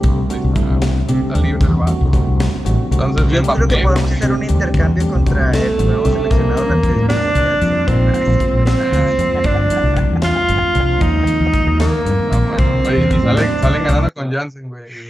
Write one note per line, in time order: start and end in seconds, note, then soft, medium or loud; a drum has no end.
0.00 0.20 G3 medium
0.00 0.20 A3 medium
0.00 0.20 C4 medium
0.00 0.20 D4 medium
0.00 0.20 G4 medium
0.00 kick medium
0.00 closed hi-hat medium
0.04 0.25 C2 loud
0.29 0.51 G3 medium
0.29 0.51 A3 medium
0.29 0.51 C4 medium
0.29 0.51 D4 medium
0.29 0.51 F#4 medium
0.29 closed hi-hat medium
0.44 0.54 C2 medium
0.55 0.98 G3 medium
0.55 0.98 A3 medium
0.55 0.98 C4 medium
0.55 0.98 D4 medium
0.55 0.98 E4 medium
0.55 kick medium
0.55 closed hi-hat medium
0.70 1.01 C2 medium
0.82 snare loud
0.82 closed hi-hat medium
1.08 1.19 C3 medium
1.08 1.29 G3 medium
1.08 1.29 A3 medium
1.08 1.30 C4 medium
1.08 1.30 D4 medium
1.08 1.30 G4 medium
1.08 closed hi-hat medium
1.22 muted fretless electric bass stroke soft
1.34 1.45 E2 medium
1.34 1.76 G3 medium
1.34 1.76 A3 medium
1.34 1.76 C4 medium
1.34 1.76 D4 medium
1.34 1.76 G4 medium
1.34 closed hi-hat medium
1.49 muted fretless electric bass stroke soft
1.61 1.92 E2 medium
1.61 kick medium
1.61 closed hi-hat medium
1.87 2.08 G3 medium
1.87 2.08 A3 medium
1.87 2.08 C4 medium
1.87 2.08 D4 medium
1.87 2.08 F#4 medium
1.87 closed hi-hat medium
2.01 2.21 C2 medium
2.13 2.55 G3 medium
2.13 2.55 A3 medium
2.13 2.55 C4 medium
2.13 2.55 D4 medium
2.13 2.55 F#4 medium
2.13 kick medium
2.13 closed hi-hat medium
2.27 2.47 C2 medium
2.40 snare loud
2.40 closed hi-hat medium
2.54 muted fretless electric bass stroke soft
2.65 2.76 A1 medium
2.65 2.86 G3 medium
2.65 2.86 A3 medium
2.65 2.86 C4 medium
2.65 2.86 D4 medium
2.65 2.86 F#4 medium
2.65 closed hi-hat medium
2.91 3.02 C2 medium
2.91 3.33 G3 medium
2.91 3.33 A3 medium
2.91 3.33 C4 medium
2.91 3.33 D4 medium
2.91 3.34 F#4 medium
2.91 closed hi-hat medium
3.05 muted fretless electric bass stroke soft
3.18 3.38 C2 medium
3.18 kick loud
3.18 closed hi-hat medium
3.43 3.64 G3 medium
3.43 3.64 A3 medium
3.43 3.64 C4 medium
3.43 3.64 D4 medium
3.43 3.64 G4 medium
3.43 closed hi-hat medium
3.57 3.67 C2 medium
3.69 4.11 G3 medium
3.69 4.11 A3 medium
3.69 4.11 C4 medium
3.69 4.12 D4 medium
3.69 4.12 F#4 medium
3.69 kick medium
3.69 closed hi-hat medium
3.83 4.14 C2 medium
3.96 snare medium
3.96 closed hi-hat medium
4.22 4.33 C3 medium
4.22 4.43 G3 medium
4.22 4.43 A3 medium
4.22 4.43 C4 medium
4.22 4.43 D4 medium
4.22 4.43 G4 medium
4.22 closed hi-hat medium
4.36 muted fretless electric bass stroke soft
4.48 4.59 E2 medium
4.48 4.90 G3 medium
4.48 4.90 A3 medium
4.48 4.90 C4 medium
4.48 4.90 D4 medium
4.48 4.90 G4 medium
4.48 closed hi-hat soft
4.62 muted fretless electric bass stroke soft
4.74 5.05 E2 medium
4.74 kick medium
4.74 closed hi-hat medium
5.00 5.21 G3 medium
5.00 5.21 A3 medium
5.00 5.21 C4 medium
5.00 5.21 D4 medium
5.00 5.22 G4 medium
5.00 closed hi-hat medium
5.15 5.35 C2 medium
5.26 5.68 G3 medium
5.26 5.69 A3 medium
5.26 5.68 C4 medium
5.26 5.69 D4 medium
5.26 5.69 F#4 medium
5.26 kick medium
5.26 closed hi-hat medium
5.41 5.61 C2 medium
5.53 6.32 A3 medium
5.53 snare loud
5.53 closed hi-hat medium
5.66 muted fretless electric bass stroke soft
5.78 5.90 A1 medium
5.78 6.00 G3 medium
5.78 5.99 A3 medium
5.78 5.99 C4 medium
5.78 5.99 D4 medium
5.78 6.00 F#4 medium
5.78 closed hi-hat medium
6.05 6.15 C2 medium
6.05 6.30 G3 medium
6.05 6.31 A3 medium
6.05 6.30 C4 medium
6.05 6.31 D4 medium
6.05 6.31 G4 medium
6.05 closed hi-hat medium
6.18 muted fretless electric bass stroke soft
6.30 6.52 C2 medium
6.30 6.52 F3 medium
6.30 6.52 G3 medium
6.30 7.08 A#3 medium
6.30 6.52 A#3 medium
6.30 6.52 C4 medium
6.30 6.52 D4 medium
6.30 kick medium
6.30 closed hi-hat medium
6.56 6.78 F3 medium
6.56 6.78 G3 medium
6.56 6.78 A#3 soft
6.56 6.78 C4 medium
6.56 6.78 D4 medium
6.56 closed hi-hat medium
6.70 6.90 E2 medium
6.83 7.25 F3 medium
6.83 7.25 G3 medium
6.83 7.25 A#3 medium
6.83 7.25 C4 soft
6.83 7.25 D4 medium
6.83 kick medium
6.83 closed hi-hat soft
6.96 7.17 A2 medium
7.09 7.89 D4 loud
7.09 snare medium
7.09 closed hi-hat medium
7.35 7.46 C2 medium
7.35 7.56 F3 medium
7.35 7.56 G3 soft
7.35 7.56 A#3 soft
7.35 7.56 C4 soft
7.35 7.57 D4 medium
7.35 closed hi-hat medium
7.61 7.82 F2 medium
7.61 7.86 F3 medium
7.61 7.88 G3 medium
7.61 7.87 A#3 medium
7.61 7.87 C4 soft
7.61 7.88 F4 medium
7.61 closed hi-hat soft
7.88 8.09 A#1 medium
7.88 8.09 F3 medium
7.88 8.09 G#3 medium
7.88 8.09 A#3 medium
7.88 8.65 C4 medium
7.88 8.09 C4 medium
7.88 8.09 D#4 medium
7.88 kick medium
7.88 closed hi-hat medium
8.14 8.35 F3 medium
8.14 8.35 G#3 soft
8.14 8.35 A#3 medium
8.14 8.35 C4 soft
8.14 8.35 F4 medium
8.14 closed hi-hat soft
8.27 8.38 A#1 medium
8.40 8.82 F3 medium
8.40 8.82 G#3 medium
8.40 8.82 A#3 medium
8.40 8.82 C4 medium
8.40 8.83 F4 medium
8.40 kick medium
8.40 closed hi-hat soft
8.53 8.74 A#1 medium
8.65 9.48 C4 medium
8.65 snare loud
8.65 closed hi-hat medium
8.92 9.03 D2 medium
8.92 9.13 F3 medium
8.92 9.13 G#3 medium
8.92 9.13 A#3 medium
8.92 9.13 C4 soft
8.92 9.13 F4 medium
8.92 closed hi-hat medium
9.05 muted fretless electric bass stroke soft
9.18 9.29 F2 medium
9.18 9.43 F3 medium
9.18 9.45 G#3 soft
9.18 9.45 A#3 medium
9.18 9.44 C4 medium
9.18 9.45 F4 medium
9.18 closed hi-hat soft
9.32 muted fretless electric bass stroke soft
9.44 9.65 G1 medium
9.44 9.65 F3 medium
9.44 9.66 G3 medium
9.44 9.65 A3 medium
9.44 9.66 C4 medium
9.44 9.66 D4 medium
9.44 9.97 D4 medium
9.44 kick medium
9.44 closed hi-hat medium
9.70 9.92 F3 medium
9.70 9.92 G3 medium
9.70 9.92 A3 medium
9.70 9.92 C4 soft
9.70 9.92 E4 medium
9.70 closed hi-hat medium
9.84 10.04 C2 medium
9.96 10.38 F3 medium
9.96 10.39 G3 medium
9.96 10.38 A3 medium
9.96 10.39 C4 medium
9.96 10.39 D4 medium
9.96 kick medium
9.96 closed hi-hat soft
10.10 10.31 E2 medium
10.22 11.03 F4 loud
10.22 snare medium
10.22 closed hi-hat medium
10.49 10.60 G1 medium
10.49 10.70 F3 medium
10.49 10.70 G3 medium
10.49 10.70 A3 soft
10.49 10.70 C4 medium
10.49 10.70 D4 medium
10.49 closed hi-hat medium
10.63 muted fretless electric bass stroke soft
10.74 10.96 C2 medium
10.74 10.99 F3 medium
10.74 11.01 G3 soft
10.74 11.01 A3 soft
10.74 11.01 C4 medium
10.74 11.01 D4 medium
10.74 closed hi-hat soft
11.00 11.22 D#2 medium
11.00 11.22 D#3 medium
11.00 11.22 F3 medium
11.00 11.22 G#3 medium
11.00 11.22 A#3 medium
11.00 11.22 C#4 medium
11.00 11.80 D#4 medium
11.00 kick medium
11.00 closed hi-hat medium
11.27 11.48 D#3 medium
11.27 11.48 F3 soft
11.27 11.49 G#3 soft
11.27 11.49 A#3 medium
11.27 11.49 C4 medium
11.27 closed hi-hat medium
11.41 11.51 D#2 medium
11.53 11.95 D#3 medium
11.53 11.95 F3 medium
11.53 11.95 G#3 medium
11.53 11.96 A#3 medium
11.53 11.96 D#4 medium
11.53 kick medium
11.53 closed hi-hat soft
11.67 11.87 D#2 medium
11.80 12.59 A#3 medium
11.80 snare medium
11.80 closed hi-hat medium
12.06 12.16 G2 medium
12.06 12.27 D#3 medium
12.06 12.27 F3 soft
12.06 12.27 G#3 soft
12.06 12.27 A#3 medium
12.06 12.27 C4 medium
12.06 closed hi-hat soft
12.19 muted fretless electric bass stroke soft
12.32 12.42 A#1 medium
12.32 12.58 D#3 medium
12.32 12.57 F3 soft
12.32 12.59 G#3 medium
12.32 12.58 A#3 soft
12.32 12.58 C4 medium
12.32 closed hi-hat medium
12.45 muted fretless electric bass stroke soft
12.58 12.79 C2 medium
12.58 12.79 D3 medium
12.58 12.79 F3 medium
12.58 12.79 G3 medium
12.58 12.80 A#3 medium
12.58 13.38 C4 medium
12.58 12.80 C4 medium
12.58 kick medium
12.58 closed hi-hat medium
12.84 13.05 D3 medium
12.84 13.05 F3 soft
12.84 13.05 G3 medium
12.84 13.05 A#3 medium
12.84 13.05 D4 medium
12.84 closed hi-hat medium
12.97 13.18 E2 medium
13.09 13.52 D3 medium
13.09 13.52 F3 soft
13.09 13.52 G3 medium
13.09 13.52 A#3 medium
13.09 13.52 C4 medium
13.09 kick medium
13.09 closed hi-hat soft
13.23 13.44 A2 medium
13.36 14.09 D4 medium
13.36 snare medium
13.36 closed hi-hat medium
13.62 13.73 C2 medium
13.62 13.84 D3 medium
13.62 13.84 F3 soft
13.62 13.84 G3 soft
13.62 13.84 A#3 medium
13.62 13.84 D4 medium
13.62 closed hi-hat soft
13.89 14.09 C2 medium
13.89 14.09 D3 medium
13.89 14.09 F3 medium
13.89 14.09 G3 medium
13.89 14.09 A#3 medium
13.89 14.09 D4 medium
13.89 closed hi-hat soft